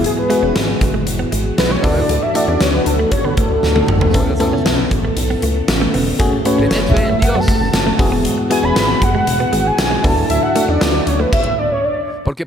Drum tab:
CC |----------------|----------------|----------------|----------------|
HH |x-x-x-x-x-x-x-o-|x-x-x-x-x-x-----|x-x-x-x-x-x-x-o-|x-x-x-x-x-x-x-o-|
TB |----------------|----------------|----------------|----x-------x---|
SD |----o-------o---|----o-------o---|----o-------o---|----o-------o---|
T1 |----------------|-------------o--|----------------|----------------|
T2 |----------------|--------------o-|----------------|----------------|
FT |----------------|---------------o|----------------|----------------|
BD |------o-------o-|--------o-o-----|o-----o---------|o-----o-o-o---o-|

CC |----------------|--------x-------|
HH |x-x-x-x-x-x-x-o-|x-x-x-x---------|
TB |----x-------x---|----x-----------|
SD |----o-------o---|----o-----------|
T1 |----------------|----------------|
T2 |----------------|----------------|
FT |----------------|----------------|
BD |------o-------o-|--------o-------|